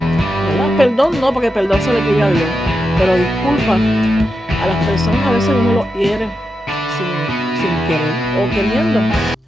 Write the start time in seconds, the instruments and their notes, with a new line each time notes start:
Already playing: picked electric bass E1, overdriven electric guitar E2 E3, transistor combo organ B4 E5 B5
0.18 picked electric bass G1, overdriven electric guitar G2 G3, kick
0.51 crash
1.12 snare, crash
1.73 picked electric bass D2, overdriven electric guitar D3 D4, kick, crash
2.34 picked electric bass B1, overdriven electric guitar B2 B3, snare, crash
2.66 picked electric bass E1, overdriven electric guitar E2 E3, kick
2.97 picked electric bass B1, overdriven electric guitar B2 B3, kick, crash
3.29 transistor combo organ B5
3.57 picked electric bass A1, overdriven electric guitar A2 A3, transistor combo organ G#5, snare, crash
3.86 transistor combo organ E5
4.16 transistor combo organ B4 E5 B5, kick, crash
4.49 picked electric bass E1, overdriven electric guitar E2 E3, kick
4.81 snare, crash
5.12 picked electric bass G1, overdriven electric guitar G2 G3, kick
5.43 crash
6.04 snare, crash
6.67 overdriven electric guitar D3 D4
7.28 overdriven electric guitar B2 B3
7.58 overdriven electric guitar E2 E3
7.90 overdriven electric guitar B2 B3
8.20 transistor combo organ B5
8.35 transistor combo organ A5
8.51 overdriven electric guitar A2 A3, transistor combo organ G#5
8.67 transistor combo organ F#5
8.84 transistor combo organ E5
9.10 picked electric bass E1, overdriven electric guitar E3 G#3 B3, transistor combo organ B4, kick, crash
9.15 overdriven electric guitar E4, transistor combo organ E5 G#5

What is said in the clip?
¿Verdad? Perdón no, porque perdón se le pide a Dios. Pero disculpa a las personas a veces uno lo hiere sin, querer o queriendo.